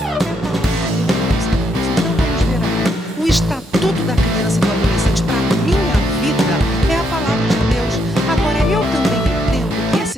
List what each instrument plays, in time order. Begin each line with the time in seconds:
Already playing: lead electric guitar A5
0.00 picked electric bass D2
0.20 picked electric bass A1, snare, closed hi-hat
0.42 picked electric bass A1, snare
0.53 snare
0.64 picked electric bass A1, overdriven electric guitar A2 E3 A3, kick, crash
0.86 picked electric bass A1, overdriven electric guitar A2 E3, open hi-hat
1.09 picked electric bass C2, overdriven electric guitar C3 G3 C4, snare, open hi-hat
1.31 picked electric bass A1, overdriven electric guitar A2 E3 A3, kick, open hi-hat
1.53 picked electric bass A1, overdriven electric guitar A2 E3, kick, open hi-hat
1.74 picked electric bass C2, overdriven electric guitar C3 G3 C4, open hi-hat
1.96 picked electric bass A1, overdriven electric guitar A2 E3, snare, open hi-hat
2.19 picked electric bass D2, overdriven electric guitar D3 A3 D4, kick, open hi-hat
2.41 picked electric bass A1, overdriven electric guitar A2 E3, kick, open hi-hat
2.62 picked electric bass A1, overdriven electric guitar A2 E3 A3, open hi-hat
2.85 snare, open hi-hat
3.07 open hi-hat
3.19 snare
3.29 picked electric bass A1, overdriven electric guitar A2 E3, kick, open hi-hat
3.51 open hi-hat
3.73 picked electric bass A1, overdriven electric guitar A2 E3, snare, open hi-hat
3.95 picked electric bass A1, overdriven electric guitar A2 E3, open hi-hat
4.18 picked electric bass A1, overdriven electric guitar A2 E3 A3, analog synth pad A3 E4 A4, kick, open hi-hat
4.40 picked electric bass A1, overdriven electric guitar A2 E3, open hi-hat
4.61 picked electric bass C2, overdriven electric guitar C3 G3 C4, snare, open hi-hat
4.84 picked electric bass A1, overdriven electric guitar A2 E3 A3, kick, open hi-hat
4.97 snare
5.06 picked electric bass A1, overdriven electric guitar A2 E3, kick, open hi-hat
5.28 picked electric bass C2, overdriven electric guitar C3 G3 C4, open hi-hat
5.50 picked electric bass A1, overdriven electric guitar A2 E3, snare, open hi-hat
5.72 picked electric bass D2, overdriven electric guitar D3 A3 D4, kick, open hi-hat
5.94 picked electric bass D2, overdriven electric guitar D3 A3 D4, analog synth pad D4 E5, kick, open hi-hat
6.17 open hi-hat
6.38 snare, open hi-hat
6.60 picked electric bass A1, overdriven electric guitar A2 E3 A3, kick, open hi-hat
6.72 snare
6.83 picked electric bass C2, overdriven electric guitar C3 G3 C4, kick, open hi-hat
7.06 open hi-hat
7.27 picked electric bass A1, overdriven electric guitar A2 E3 A3, high tom
7.50 snare
7.61 floor tom
7.71 picked electric bass A1, overdriven electric guitar A2 E3 A3, analog synth pad A3 E4 A4, kick, open hi-hat
7.94 picked electric bass A1, overdriven electric guitar A2 E3, open hi-hat
8.16 picked electric bass C2, overdriven electric guitar C3 G3 C4, snare, open hi-hat
8.38 picked electric bass A1, overdriven electric guitar A2 E3 A3, lead electric guitar A4, kick, open hi-hat
8.60 picked electric bass A1, overdriven electric guitar A2 E3, lead electric guitar D5, kick, open hi-hat
8.82 picked electric bass C2, overdriven electric guitar C3 G3 C4, lead electric guitar E5, open hi-hat
9.04 picked electric bass A1, overdriven electric guitar A2 E3, lead electric guitar E5, snare, open hi-hat
9.26 picked electric bass D2, overdriven electric guitar D3 A3 D4, kick, open hi-hat
9.48 picked electric bass A1, overdriven electric guitar A2 E3, kick, open hi-hat
9.70 picked electric bass A1, overdriven electric guitar A2 E3 A3, open hi-hat
9.93 lead electric guitar A4, snare, open hi-hat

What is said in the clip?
É a palavra de Deus, meus irmãos. Então vamos ver aí. O estatuto da criança e do adolescente para a minha vida é a palavra de Deus. Agora, eu também entendo que esse